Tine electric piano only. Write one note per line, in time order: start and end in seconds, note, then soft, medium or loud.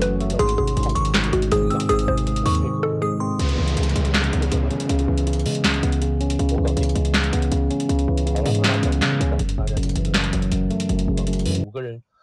0.00 0.02 F#2 loud
0.00 0.39 F#2 medium
0.00 0.41 C#3 medium
0.00 0.39 E3 medium
0.00 0.41 F#3 medium
0.00 0.21 A3 medium
0.21 0.39 A3 medium
0.40 0.76 G#2 loud
0.58 1.52 C3 medium
0.77 1.13 G#2 medium
0.96 1.89 D#3 medium
1.14 1.51 G#2 medium
1.33 2.27 G#3 medium
1.52 1.88 G#2 medium
1.71 2.64 C4 medium
1.89 2.26 G#2 loud
2.08 3.02 C3 medium
2.27 2.63 G#2 medium
2.45 3.39 D#3 medium
2.64 3.01 G#2 loud
2.83 3.39 G#3 medium
3.02 3.39 G#2 medium
3.21 3.39 C4 medium
3.39 3.75 C#3 loud
3.58 4.52 E3 medium
3.76 4.13 C#3 medium
3.95 4.89 G#3 medium
4.15 4.51 C#3 medium
4.33 5.27 B3 medium
4.52 4.88 C#3 medium
4.70 5.64 C#4 medium
4.89 5.26 C#3 loud
5.08 6.02 E3 medium
5.27 5.63 C#3 medium
5.46 6.39 G#3 medium
5.64 6.01 C#3 medium
5.83 6.77 B3 medium
6.02 6.38 C#3 medium
6.21 7.14 C#4 medium
6.39 6.76 C#3 loud
6.58 7.52 E3 medium
6.77 7.13 C#3 medium
6.95 7.89 G#3 medium
7.14 7.50 C#3 medium
7.33 8.27 B3 medium
7.51 7.87 C#3 medium
7.70 8.64 C#4 medium
7.89 8.25 C#3 loud
8.08 9.02 E3 medium
8.26 8.63 C#3 medium
8.45 9.39 G#3 medium
8.64 9.01 C#3 medium
8.84 9.40 B3 medium
9.02 9.39 C#3 medium
9.20 9.39 C#4 medium
9.39 9.76 F#2 medium
9.58 10.52 C#3 medium
9.77 10.13 F#2 medium
9.96 10.89 E3 medium
10.14 10.51 F#2 medium
10.33 11.27 F#3 medium
10.52 10.88 F#2 medium
10.70 11.64 A3 medium
10.89 11.26 F#2 medium
11.08 11.64 C#3 medium
11.27 11.63 F#2 medium
11.45 11.64 E3 medium